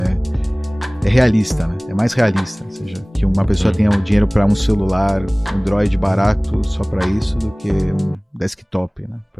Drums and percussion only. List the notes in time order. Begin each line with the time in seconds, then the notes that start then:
0.05 kick, closed hi-hat
0.25 closed hi-hat
0.34 kick
0.44 closed hi-hat
0.64 closed hi-hat
0.83 clap, closed hi-hat
1.02 kick, closed hi-hat
1.21 closed hi-hat
1.40 open hi-hat
1.50 kick
1.60 closed hi-hat
1.80 closed hi-hat
1.99 closed hi-hat
2.19 closed hi-hat
2.28 cross-stick
2.38 clap, closed hi-hat
2.57 closed hi-hat
2.76 closed hi-hat
2.95 closed hi-hat
3.15 kick, closed hi-hat
3.35 closed hi-hat
3.44 kick
3.54 closed hi-hat
3.74 closed hi-hat
3.92 clap, closed hi-hat
4.12 kick, closed hi-hat
4.31 closed hi-hat
4.50 open hi-hat
4.60 kick
4.70 closed hi-hat
4.89 closed hi-hat
5.09 closed hi-hat
5.28 kick, open hi-hat
5.47 clap, closed hi-hat
5.67 closed hi-hat
5.86 kick, closed hi-hat
6.05 open hi-hat
6.25 kick, closed hi-hat
6.44 closed hi-hat
6.54 kick
6.64 closed hi-hat
6.83 closed hi-hat
7.02 clap, closed hi-hat
7.21 kick, closed hi-hat
7.41 closed hi-hat
7.60 open hi-hat
7.70 kick
7.80 closed hi-hat
7.99 closed hi-hat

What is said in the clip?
É, é realista, né? É mais realista, ou seja, que uma pessoa tenha o dinheiro para um celular Android barato só para isso do que um desktop, né?